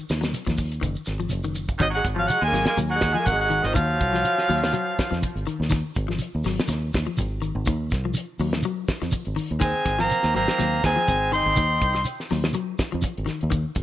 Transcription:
0.09 D#2, snare, closed hi-hat, shekere
0.21 F#3, snare, shekere
0.33 closed hi-hat, shekere
0.46 D#2 F3, kick, snare, shekere
0.57 kick, open hi-hat, shekere
0.72 closed hi-hat, shekere
0.81 F#1 D#3, kick, closed hi-hat, shekere
0.95 shekere
1.05 G#1, snare, closed hi-hat, shekere
1.19 F3, shekere
1.29 F#1, closed hi-hat, shekere
1.44 D#3, shekere
1.55 closed hi-hat, shekere
1.69 kick, shekere
1.78 G#1 D#3 F#3 D#5, kick, closed hi-hat, shekere
1.90 F#3
1.95 G#3 F#5
2.04 G#1, kick, closed hi-hat, shekere
2.15 F3 F#3
2.19 F5
2.27 F#3 F#5, closed hi-hat, shekere
2.32 G#3
2.41 D#2 G#3 G#5
2.47 A#3
2.52 G#1 F#3, snare, open hi-hat, shekere
2.65 G#3 A#3 G#5, snare, closed hi-hat
2.77 D#2 F#3, closed hi-hat, shekere
2.89 F#3 F#5
2.95 G#3
3.01 D#2, kick, snare, closed hi-hat, shekere
3.13 F3 G#3 G#5
3.20 A#3
3.25 G#1 F#3 F#5, kick, closed hi-hat, shekere
3.32 G#3
3.38 F#3 F#5
3.45 G#3
3.50 D#3, closed hi-hat, shekere
3.63 G#1 D#3 F3 D#5, snare
3.74 D#2 D#3 F3 F#3 F5, kick, closed hi-hat, shekere
4.00 C2, kick, closed hi-hat, shekere
4.13 F3, snare
4.24 closed hi-hat, shekere
4.38 snare
4.49 D#2 F#3, open hi-hat, shekere
4.64 snare
4.73 F#3, closed hi-hat, shekere
4.99 kick, snare, closed hi-hat, shekere
5.11 F2 F3, snare, closed hi-hat
5.22 kick, closed hi-hat, shekere
5.36 G#1, closed hi-hat
5.46 D#3, closed hi-hat, shekere
5.60 D#2, snare, closed hi-hat
5.70 D#3, kick, snare, closed hi-hat, shekere
5.95 G#1, kick, closed hi-hat, shekere
6.08 F3, snare
6.18 closed hi-hat, shekere
6.35 D#2
6.44 G#1 F#3, snare, open hi-hat, shekere
6.59 snare, closed hi-hat
6.68 D#2, muted clean electric guitar stroke, snare, closed hi-hat, shekere
6.93 D#2, kick, snare, closed hi-hat, shekere
7.07 F3
7.17 G#1, kick, closed hi-hat, shekere
7.42 D#3, closed hi-hat, shekere
7.55 G#1
7.66 D#2 D#3, kick, closed hi-hat, shekere
7.90 C2, kick, snare, closed hi-hat, shekere
8.05 F3
8.14 closed hi-hat, shekere
8.39 D#2 F#3, open hi-hat, shekere
8.53 snare
8.62 F#3, closed hi-hat, shekere
8.88 kick, snare, closed hi-hat, shekere
9.02 F2 F3, snare, closed hi-hat
9.11 muted fingered electric bass stroke, kick, closed hi-hat, shekere
9.25 G#1, closed hi-hat
9.36 D#3, open hi-hat, shekere
9.50 D#2, closed hi-hat
9.60 D#3 G#3 C4 G#5, kick, closed hi-hat, shekere
9.85 G#1, kick, snare, closed hi-hat, shekere
9.98 F3 A#3 A#5, snare
10.03 C4
10.10 closed hi-hat, shekere
10.23 D#2, snare
10.34 G#1 F#3 A#3 C4 A#5, open hi-hat, shekere
10.48 snare, closed hi-hat
10.58 D#2 F#3, snare, closed hi-hat, shekere
10.83 D#2 G#3 C4 G#5, kick, snare, closed hi-hat, shekere
10.96 F3
11.08 G#1, kick, closed hi-hat, shekere
11.32 D#3 C4 D#4 C6, closed hi-hat, shekere
11.46 G#1
11.56 D#2 D#3, kick, closed hi-hat, shekere
11.81 C2, kick, closed hi-hat, shekere
11.95 muted clean electric guitar stroke, snare
12.05 closed hi-hat, shekere
12.20 snare
12.29 D#2 F#3, snare, open hi-hat, shekere
12.44 snare
12.53 F#3, closed hi-hat, shekere
12.78 kick, snare, closed hi-hat, shekere
12.92 F2 F3, closed hi-hat
13.02 muted fingered electric bass stroke, kick, closed hi-hat, shekere
13.17 G#1, closed hi-hat
13.26 D#3, snare, closed hi-hat, shekere
13.41 D#2, closed hi-hat
13.50 D#3, kick, closed hi-hat, shekere
13.75 G#1, kick, closed hi-hat, shekere

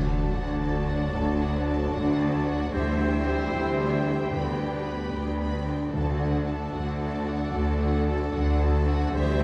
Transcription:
Already playing: D2 D3 F#3 A3 D4 F#4 A4 D5 A5
0.06 F#4 A4 A5
0.32 D2 D4 F#4 F#5
0.60 F#4 A4 A5
0.87 D4 F#4 F#5
1.13 D2 F#4 A4 A5
1.40 D4 F#4 F#5
1.66 F#4 A4 A5
1.93 D2 D4 F#4 F#5
2.19 F#4 A4 A5
2.46 D4 F#4 F#5
2.72 D2 E3 G3 C4 E4 G4 C5 E5 G5
2.99 E4 E5 G5
3.25 G4 C5 E5
3.52 D2 E4 E5 G5
3.78 G4 C5 E5
4.04 E4 E5 G5
4.32 D2 D3 B3 D4 B4 B5
4.58 D4 D5 G5
4.85 B3 B4 B5
5.12 D2 D4 D5 G5
5.39 B3 B4 B5
5.65 D4 D5 G5
5.91 D2 D3 A3 D4 F#4 A4 D5 F#5 A5
6.19 D4 F#4 F#5
6.45 F#4 A4 A5
6.72 D2 D4 F#4 F#5
7.00 F#4 A4 A5
7.27 D4 F#4 F#5
7.53 D2 F#4 A4 A5
7.79 D4 F#4 F#5
8.05 F#4 A4 A5
8.33 D2 D4 F#4 F#5
8.60 F#4 A4 A5
8.86 D4 F#4 F#5
9.13 D2 E3 G3 C4 E4 G4 C5 E5 G5
9.39 E4

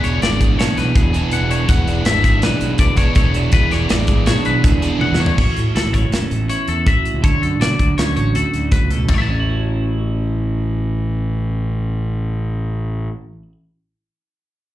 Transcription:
Already playing: E2 E3 B3 D4 G#4
0.04 E1 D4 C#5, closed hi-hat
0.21 G#1 E3 D5, snare, closed hi-hat
0.40 G#4, kick, closed hi-hat
0.59 B1 D4 C#5, snare, closed hi-hat
0.77 B1 B2 B4, snare, closed hi-hat
0.95 D2 B3 G#4, kick, closed hi-hat
1.04 E1
1.13 B3 D4 G#4, closed hi-hat
1.17 E3
1.31 E2 B3 F#5, closed hi-hat
1.41 E1
1.50 D4 C#5, closed hi-hat
1.68 E1 E2 E3 B3 D4 G#4 F#5, kick, closed hi-hat
1.87 E1 D4, closed hi-hat
2.04 G#1 E3 E5, snare, closed hi-hat
2.23 G#4 E5, kick, closed hi-hat
2.42 B1 D4 B4, snare, closed hi-hat
2.61 B1 B2, closed hi-hat
2.78 D2 B3 D5, kick, closed hi-hat
2.90 E1
2.96 E3 B3 D4 G#4 C#5, kick, closed hi-hat
3.15 E2 A3 C#5, kick, closed hi-hat
3.25 E1 B3
3.34 D4, closed hi-hat
3.52 E1 E2 E3 B3 D4 G#4 B4, kick, closed hi-hat
3.71 E1 D4 C#5, snare, closed hi-hat
3.89 G#1 E3 D5, snare, closed hi-hat
4.07 G#4, kick, closed hi-hat
4.26 B1 D4 C#5, snare, closed hi-hat
4.45 B1 B2 B4, closed hi-hat
4.63 D2 A3 G#4, kick, closed hi-hat
4.72 E1 B3
4.81 B3 D4 G#4, closed hi-hat
4.86 E3
4.99 E2 B3 F#5, high tom
5.12 E2, snare
5.18 D4 C#5
5.26 floor tom
5.37 A1 A2 F#4 C#5, kick, crash
5.57 A2, closed hi-hat
5.75 C#2 E3 E4 A4, snare, closed hi-hat
5.85 A1
5.93 C#5, kick, closed hi-hat
6.04 F#1
6.12 C#4 A4, snare, closed hi-hat
6.31 A1 E2, closed hi-hat
6.49 E4 C#5, closed hi-hat
6.68 E2 A4, closed hi-hat
6.86 A2 F#4 E5, kick, closed hi-hat
7.05 closed hi-hat
7.14 C#2
7.22 D2 D3 A4 C#5, kick, closed hi-hat
7.42 F#2 A4, closed hi-hat
7.60 B2 F#3 F#4 D5, snare, closed hi-hat
7.79 D2, kick, closed hi-hat
7.98 D2 C#4 C#5, snare, closed hi-hat
8.16 A1 A2 C#5, closed hi-hat
8.35 D2 F#4 A4, closed hi-hat
8.54 D2, closed hi-hat
8.72 C#3 B4, kick, closed hi-hat
8.82 C#2
8.91 B2 A4, closed hi-hat
9.01 F#2
9.09 A1 A2 A4, kick, floor tom, china
9.14 C#5
9.18 E3 E5 A5
9.30 C#4
9.40 E4
9.50 F#4

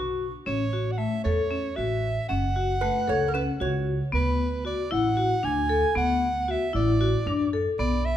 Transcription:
Already playing: B1 F#4
0.46 A1 C#4 C#5
0.73 F#4
0.92 F#5
0.98 A3 E5
1.24 E2 A4 C#5
1.51 C#4
1.76 A1 F#4 E5
2.29 F#1 C#4 F#5
2.56 F#4
2.81 A3 B4
3.08 C#2 A4 C#5
3.28 A#4
3.34 C#4 B4
3.60 C#2 F#4 C#5
4.12 D2 B3 B4
4.65 F#4 D5
4.91 A1 E4 F#5
5.17 F#4
5.43 D2 D4 G#5
5.69 A4
5.95 D2 B3 F#5
6.48 F#4 E5
6.73 A1 E4 D5
7.01 F#4
7.26 F#2 D4
7.53 A4
7.79 B1 B3 D5
8.05 E5

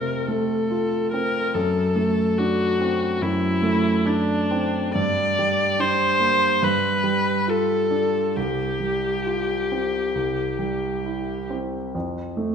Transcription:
Already playing: F2 C3 A3 C4 F4 A#4
0.27 A3 A4
0.71 F4
1.12 C4 A#4
1.54 F#2 A4
1.96 A3
2.38 D4 F#4
2.81 C4
3.22 F#2 E4
3.62 A3
4.06 D4
4.51 C4
4.95 G2 D5
5.39 G3
5.79 D4 C5
6.20 A#3
6.62 G2 B4
7.04 G3
7.47 F4 A4
7.91 D4
8.36 C2 G4
8.80 G3
9.26 F4
9.72 C4
10.15 C2
10.59 G3
11.06 E4
11.50 C4
11.95 F2
12.37 A3

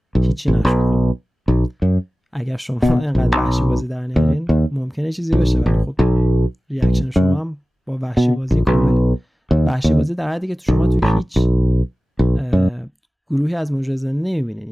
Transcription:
0.15 B1
0.48 A1
0.65 B1
1.48 B1
1.82 F#2
2.82 B2
3.15 A#1
3.32 B1
4.16 D#2
4.49 D#2
5.32 B1
5.66 A1
5.99 B1
6.82 B1
7.16 F#2
8.17 B2
8.51 A#1
8.67 B1
9.51 D#2
9.84 D#2
10.68 B1
11.02 A1
11.36 B1
12.19 B1
12.53 F#2

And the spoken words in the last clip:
هیچی نشد. خب اگر شما اینقدر وحشی بازی در نیارین ممکنه چیزی بشه ولی خب ریاکشن شما هم با وحشی بازی کامله. وحشی بازی در حدی که تو شما تو هیچ گروهی از مجرزانه نمی‌بینین.